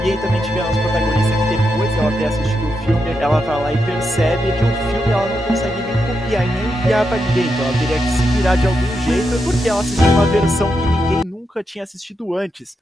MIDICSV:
0, 0, Header, 1, 14, 480
1, 0, Start_track
1, 0, Tempo, 864553
1, 1602, Time_signature, 4, 2, 24, 8
1, 2564, Tempo, 891530
1, 6121, End_track
2, 0, Start_track
2, 0, Title_t, "Violin section"
2, 0, Program_c, 0, 48
2, 1606, Note_on_c, 0, 89, 32
2, 2077, Note_on_c, 0, 95, 30
2, 4417, Note_off_c, 0, 95, 0
2, 4417, Note_on_c, 0, 94, 30
2, 5188, Note_off_c, 0, 94, 0
2, 5191, Note_off_c, 0, 89, 0
2, 5452, Note_on_c, 0, 79, 31
2, 5456, Note_on_c, 0, 83, 29
2, 6121, Note_off_c, 0, 79, 0
2, 6121, Note_off_c, 0, 83, 0
2, 6121, End_track
3, 0, Start_track
3, 0, Title_t, "Violin section"
3, 0, Program_c, 1, 48
3, 0, Note_on_c, 1, 81, 56
3, 1581, Note_off_c, 1, 81, 0
3, 1608, Note_on_c, 1, 77, 51
3, 3503, Note_off_c, 1, 77, 0
3, 3525, Note_on_c, 1, 81, 34
3, 5320, Note_off_c, 1, 81, 0
3, 5448, Note_on_c, 1, 79, 62
3, 6121, Note_off_c, 1, 79, 0
3, 6121, End_track
4, 0, Start_track
4, 0, Title_t, "Felt piano"
4, 0, Program_c, 2, 0
4, 0, Control_c, 2, 64, 127
4, 1611, Control_c, 2, 64, 0
4, 1693, Control_c, 2, 64, 127
4, 3533, Control_c, 2, 64, 0
4, 3613, Control_c, 2, 64, 127
4, 3768, Note_on_c, 2, 73, 32
4, 4974, Note_on_c, 2, 69, 19
4, 4977, Note_on_c, 2, 92, 28
4, 5191, Note_off_c, 2, 73, 0
4, 5431, Note_off_c, 2, 69, 0
4, 5433, Note_off_c, 2, 92, 0
4, 5460, Control_c, 2, 64, 0
4, 5543, Control_c, 2, 64, 127
4, 6121, End_track
5, 0, Start_track
5, 0, Title_t, "Violin section"
5, 0, Program_c, 3, 48
5, 0, Note_on_c, 3, 64, 46
5, 0, Note_on_c, 3, 72, 51
5, 1577, Note_off_c, 3, 64, 0
5, 1577, Note_off_c, 3, 72, 0
5, 1597, Note_on_c, 3, 73, 45
5, 1600, Note_on_c, 3, 68, 46
5, 3498, Note_off_c, 3, 73, 0
5, 3499, Note_off_c, 3, 68, 0
5, 3525, Note_on_c, 3, 66, 36
5, 3528, Note_on_c, 3, 75, 31
5, 5320, Note_off_c, 3, 66, 0
5, 5322, Note_off_c, 3, 75, 0
5, 5463, Note_on_c, 3, 71, 56
5, 6121, Note_off_c, 3, 71, 0
5, 6121, End_track
6, 0, Start_track
6, 0, Title_t, "Viola section"
6, 0, Program_c, 4, 48
6, 5454, Note_on_c, 4, 64, 53
6, 6121, Note_off_c, 4, 64, 0
6, 6121, End_track
7, 0, Start_track
7, 0, Title_t, "French horn section"
7, 0, Program_c, 5, 60
7, 5459, Note_on_c, 5, 59, 66
7, 5461, Note_on_c, 5, 55, 67
7, 5676, Note_off_c, 5, 59, 0
7, 5677, Note_off_c, 5, 55, 0
7, 6121, End_track
8, 0, Start_track
8, 0, Title_t, "Analog synth bass"
8, 0, Program_c, 6, 38
8, 0, Note_on_c, 6, 45, 51
8, 66, Note_off_c, 6, 45, 0
8, 163, Note_on_c, 6, 45, 47
8, 308, Note_off_c, 6, 45, 0
8, 404, Note_on_c, 6, 45, 47
8, 548, Note_off_c, 6, 45, 0
8, 642, Note_on_c, 6, 45, 71
8, 787, Note_off_c, 6, 45, 0
8, 882, Note_on_c, 6, 45, 50
8, 1026, Note_off_c, 6, 45, 0
8, 1120, Note_on_c, 6, 57, 52
8, 1265, Note_off_c, 6, 57, 0
8, 1361, Note_on_c, 6, 45, 44
8, 1505, Note_off_c, 6, 45, 0
8, 1600, Note_on_c, 6, 46, 64
8, 1743, Note_off_c, 6, 46, 0
8, 1842, Note_on_c, 6, 46, 47
8, 1985, Note_off_c, 6, 46, 0
8, 2078, Note_on_c, 6, 46, 47
8, 2223, Note_off_c, 6, 46, 0
8, 2320, Note_on_c, 6, 46, 43
8, 2466, Note_off_c, 6, 46, 0
8, 2565, Note_on_c, 6, 46, 68
8, 2707, Note_off_c, 6, 46, 0
8, 2803, Note_on_c, 6, 46, 49
8, 2946, Note_off_c, 6, 46, 0
8, 3037, Note_on_c, 6, 58, 49
8, 3182, Note_off_c, 6, 58, 0
8, 3278, Note_on_c, 6, 46, 47
8, 3423, Note_off_c, 6, 46, 0
8, 3518, Note_on_c, 6, 47, 63
8, 3664, Note_off_c, 6, 47, 0
8, 3762, Note_on_c, 6, 47, 46
8, 3907, Note_off_c, 6, 47, 0
8, 4001, Note_on_c, 6, 47, 43
8, 4147, Note_off_c, 6, 47, 0
8, 4245, Note_on_c, 6, 47, 43
8, 4390, Note_off_c, 6, 47, 0
8, 4486, Note_on_c, 6, 47, 59
8, 4631, Note_off_c, 6, 47, 0
8, 4723, Note_on_c, 6, 47, 44
8, 4869, Note_off_c, 6, 47, 0
8, 4965, Note_on_c, 6, 59, 46
8, 5111, Note_off_c, 6, 59, 0
8, 5212, Note_on_c, 6, 47, 48
8, 5356, Note_off_c, 6, 47, 0
8, 5454, Note_on_c, 6, 40, 86
8, 5595, Note_off_c, 6, 40, 0
8, 5692, Note_on_c, 6, 52, 54
8, 5833, Note_off_c, 6, 52, 0
8, 5927, Note_on_c, 6, 40, 51
8, 6068, Note_off_c, 6, 40, 0
8, 6121, End_track
9, 0, Start_track
9, 0, Title_t, "Cello section"
9, 0, Program_c, 7, 48
9, 0, Note_on_c, 7, 45, 49
9, 1576, Note_off_c, 7, 45, 0
9, 1597, Note_on_c, 7, 46, 46
9, 3498, Note_off_c, 7, 46, 0
9, 3519, Note_on_c, 7, 47, 37
9, 5317, Note_off_c, 7, 47, 0
9, 5451, Note_on_c, 7, 40, 61
9, 6121, Note_off_c, 7, 40, 0
9, 6121, End_track
10, 0, Start_track
10, 0, Title_t, "Synth drone"
10, 0, Program_c, 8, 95
10, 0, Note_on_c, 8, 33, 60
10, 1578, Note_off_c, 8, 33, 0
10, 1601, Note_on_c, 8, 34, 58
10, 3521, Note_off_c, 8, 34, 0
10, 3525, Note_on_c, 8, 35, 55
10, 5452, Note_off_c, 8, 35, 0
10, 5453, Note_on_c, 8, 40, 70
10, 6121, Note_off_c, 8, 40, 0
10, 6121, End_track
11, 0, Start_track
11, 0, Title_t, "Double bass section"
11, 0, Program_c, 10, 48
11, 0, Note_on_c, 10, 33, 50
11, 141, Note_off_c, 10, 33, 0
11, 1600, Note_on_c, 10, 34, 43
11, 2055, Note_off_c, 10, 34, 0
11, 3524, Note_on_c, 10, 35, 36
11, 3984, Note_off_c, 10, 35, 0
11, 5452, Note_on_c, 10, 28, 64
11, 6121, Note_off_c, 10, 28, 0
11, 6121, End_track
12, 0, Start_track
12, 0, Title_t, "Impact"
12, 0, Program_c, 11, 103
12, 5452, Note_on_c, 11, 60, 48
12, 6121, Note_off_c, 11, 60, 0
12, 6121, End_track
13, 0, Start_track
13, 0, Title_t, "Riser"
13, 0, Program_c, 12, 103
13, 1598, Note_on_c, 12, 60, 47
13, 5448, Note_off_c, 12, 60, 0
13, 6121, End_track
14, 0, Start_track
14, 0, Title_t, "Taiko and cinematic ensemble drums"
14, 1594, Note_on_c, 9, 41, 48
14, 1650, Note_off_c, 9, 41, 0
14, 2316, Note_on_c, 9, 41, 30
14, 2372, Note_off_c, 9, 41, 0
14, 5450, Note_on_c, 9, 41, 77
14, 5504, Note_off_c, 9, 41, 0
14, 5924, Note_on_c, 9, 41, 64
14, 5977, Note_off_c, 9, 41, 0
14, 6121, End_track
0, 0, End_of_file